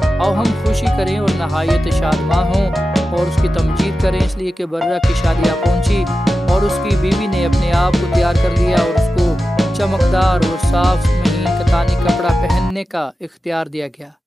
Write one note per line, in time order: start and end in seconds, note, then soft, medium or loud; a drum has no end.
0.02 0.21 F#1 loud
0.02 0.34 C#4 medium
0.02 0.33 F#4 medium
0.02 0.25 D#5 medium
0.02 kick loud
0.02 closed hi-hat medium
0.22 0.42 F#1 medium
0.22 0.62 C#5 loud
0.22 closed hi-hat medium
0.35 0.46 F4 medium
0.35 0.45 G#4 medium
0.45 0.63 F#1 medium
0.45 0.66 F#4 medium
0.45 0.65 A4 medium
0.45 snare medium
0.45 closed hi-hat medium
0.64 0.84 F#1 medium
0.64 0.88 F#4 medium
0.64 0.87 A4 medium
0.64 0.85 C#5 medium
0.64 kick medium
0.64 closed hi-hat medium
0.85 1.04 F#1 loud
0.85 1.27 C#4 medium
0.85 1.27 G#4 medium
0.85 1.45 F#5 medium
0.85 kick medium
0.85 closed hi-hat medium
1.07 1.25 F#1 medium
1.07 closed hi-hat medium
1.28 1.46 F#1 medium
1.28 1.69 C#4 medium
1.28 1.68 F#4 medium
1.28 snare loud
1.28 closed hi-hat medium
1.49 1.67 F#1 medium
1.49 open hi-hat medium
1.68 1.88 D#2 loud
1.68 2.01 D#4 medium
1.68 2.00 F#4 medium
1.68 1.73 D#5 loud
1.68 kick loud
1.68 closed hi-hat medium
1.89 2.09 D#2 medium
1.89 2.33 C#5 medium
1.89 kick medium
1.89 closed hi-hat medium
2.02 2.13 F4 medium
2.02 2.12 G#4 medium
2.12 2.30 D#2 medium
2.12 2.33 F#4 medium
2.12 2.32 A#4 medium
2.12 snare medium
2.12 closed hi-hat medium
2.31 2.50 D#2 loud
2.31 2.73 F#4 medium
2.31 2.72 A#4 medium
2.31 2.71 F5 loud
2.31 kick medium
2.31 closed hi-hat medium
2.54 2.71 D#2 loud
2.54 kick medium
2.54 closed hi-hat medium
2.73 2.93 D#2 medium
2.73 3.14 F4 medium
2.73 3.14 G#4 medium
2.73 2.96 D#5 medium
2.73 closed hi-hat medium
2.93 3.13 D#2 medium
2.93 2.98 C#5 medium
2.93 snare loud
2.93 closed hi-hat medium
3.14 3.38 A#4 medium
3.14 4.57 C#5 medium
3.14 open hi-hat medium
3.18 3.34 D#2 loud
3.18 3.36 F#4 medium
3.37 3.55 D#2 loud
3.37 3.67 D#4 medium
3.37 3.67 F#4 medium
3.37 kick loud
3.37 closed hi-hat medium
3.58 3.76 D#2 loud
3.58 kick medium
3.58 closed hi-hat medium
3.68 3.79 F4 medium
3.68 3.79 G#4 medium
3.79 3.97 D#2 loud
3.79 4.00 F#4 medium
3.79 3.99 A#4 medium
3.79 snare medium
3.79 closed hi-hat medium
4.00 4.17 D#2 loud
4.00 4.21 F#4 medium
4.00 4.21 A#4 medium
4.00 kick medium
4.00 closed hi-hat medium
4.20 kick medium
4.20 snare medium
4.81 5.46 F5 loud
5.04 5.21 A#1 loud
5.04 5.33 A#4 medium
5.04 5.33 C#5 medium
5.04 kick loud
5.04 open hi-hat medium
5.04 crash loud
5.24 5.50 A#1 medium
5.24 kick medium
5.24 open hi-hat medium
5.35 5.45 F4 medium
5.35 5.45 G#4 medium
5.43 5.85 F4 medium
5.43 5.84 A#4 medium
5.43 5.63 D#5 medium
5.43 snare loud
5.43 open hi-hat medium
5.63 5.83 A#1 loud
5.63 6.23 F5 medium
5.63 kick medium
5.63 open hi-hat medium
5.86 6.04 A#1 medium
5.86 6.08 C#4 medium
5.86 6.07 F4 medium
5.86 kick medium
5.86 open hi-hat medium
6.07 6.25 A#1 medium
6.07 6.27 F4 medium
6.07 6.28 G#4 medium
6.07 open hi-hat medium
6.27 6.49 A#1 medium
6.27 6.49 C#4 medium
6.27 6.49 F#4 medium
6.27 6.66 C#5 medium
6.27 snare loud
6.27 open hi-hat medium
6.48 6.83 C#2 medium
6.48 6.68 F4 medium
6.48 6.70 G#4 medium
6.48 kick loud
6.48 open hi-hat medium
6.68 6.91 C#4 medium
6.68 6.90 F4 loud
6.68 7.89 C#5 medium
6.68 open hi-hat medium
6.90 7.16 C#2 loud
6.90 7.12 D#4 medium
6.90 7.11 F#4 medium
6.90 kick medium
6.90 open hi-hat medium
7.11 7.31 F4 medium
7.11 7.32 G#4 medium
7.11 snare medium
7.11 open hi-hat medium
7.32 7.49 C#2 loud
7.32 7.53 C#4 medium
7.32 7.52 F4 medium
7.32 open hi-hat medium
7.52 7.70 C#2 loud
7.52 7.73 F4 medium
7.52 7.73 G#4 medium
7.52 kick loud
7.52 open hi-hat medium
7.73 7.91 C#2 medium
7.73 7.94 G#4 medium
7.73 7.94 C5 medium
7.73 kick loud
7.73 open hi-hat medium
7.94 8.12 C#2 medium
7.94 8.14 F4 medium
7.94 8.15 A#4 medium
7.94 snare loud
7.94 open hi-hat medium
8.12 8.36 F#1 medium
8.12 8.36 F4 medium
8.12 8.36 G#4 medium
8.12 8.78 E5 medium
8.12 kick medium
8.12 open hi-hat medium
8.35 8.53 A1 loud
8.35 8.65 A4 medium
8.35 8.65 C#5 loud
8.35 kick loud
8.35 open hi-hat medium
8.56 8.82 A1 loud
8.56 kick medium
8.56 open hi-hat medium
8.66 8.76 E4 medium
8.66 8.76 G#4 medium
8.74 9.16 E4 medium
8.74 9.16 A4 medium
8.74 8.97 D#5 medium
8.74 snare medium
8.74 open hi-hat medium
8.95 9.15 A1 medium
8.95 9.55 E5 loud
8.95 kick medium
8.95 open hi-hat medium
9.17 9.36 A1 loud
9.17 9.39 C#4 medium
9.17 9.38 F#4 medium
9.17 kick medium
9.17 open hi-hat medium
9.38 9.56 A1 medium
9.38 9.60 E4 medium
9.38 9.59 G#4 medium
9.38 open hi-hat medium
9.57 9.77 A1 medium
9.57 9.81 C#4 medium
9.57 9.80 F#4 medium
9.57 10.01 C#5 medium
9.57 snare loud
9.57 open hi-hat medium
9.80 9.97 F#1 medium
9.80 10.02 E4 medium
9.80 10.01 G#4 medium
9.80 open hi-hat medium
9.99 10.18 G#1 loud
9.99 10.22 C4 medium
9.99 10.21 F4 loud
9.99 11.20 C5 medium
9.99 kick loud
9.99 open hi-hat medium
10.21 10.48 G#1 loud
10.21 10.42 D#4 medium
10.21 10.42 F#4 medium
10.21 kick medium
10.21 open hi-hat medium
10.42 10.62 D#4 medium
10.42 10.63 G#4 medium
10.42 snare loud
10.42 open hi-hat medium
10.63 10.81 G#1 loud
10.63 10.84 C#4 medium
10.63 10.84 F4 medium
10.63 kick medium
10.63 open hi-hat medium
10.83 11.01 G#1 medium
10.83 11.05 D#4 medium
10.83 11.03 G#4 medium
10.83 kick medium
10.83 snare soft
10.83 open hi-hat medium
11.04 11.22 G#1 medium
11.04 11.26 G#4 medium
11.04 11.25 C5 medium
11.04 kick medium
11.04 open hi-hat medium
11.25 11.43 G#1 medium
11.25 11.46 D#4 medium
11.25 11.46 A#4 medium
11.25 snare loud
11.25 open hi-hat medium
11.45 11.64 G#1 medium
11.45 11.67 F4 medium
11.45 11.67 G#4 medium
11.45 12.06 F5 medium
11.45 open hi-hat medium
11.67 11.84 A#1 loud
11.67 11.97 A#4 medium
11.67 11.96 C#5 medium
11.67 kick loud
11.67 open hi-hat medium
11.88 12.13 A#1 medium
11.88 kick medium
11.88 open hi-hat medium
11.99 12.08 F4 medium
11.99 12.09 G#4 medium
12.07 12.48 F4 medium
12.07 12.47 A#4 medium
12.07 12.29 F5 medium
12.07 snare loud
12.07 open hi-hat medium
12.29 12.46 A#1 loud
12.29 12.48 G#5 loud
12.29 kick medium
12.29 open hi-hat medium
12.49 12.67 A#1 medium
12.49 12.70 C#4 medium
12.49 12.70 F4 medium
12.49 12.70 A#5 loud
12.49 kick medium
12.49 open hi-hat medium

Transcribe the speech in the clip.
او ہم خوشی کریں اور نہایت شادماں ہوں اور اس کی تمجید کریں اس لیے کہ برہ کی شادیاں پہنچی اور اس کی بیوی نے اپنے آپ کو تیار کر لیا اور اس کو چمکدار اور صاف مہین کتانی کپڑا پہننے کا اختیار دیا گیا۔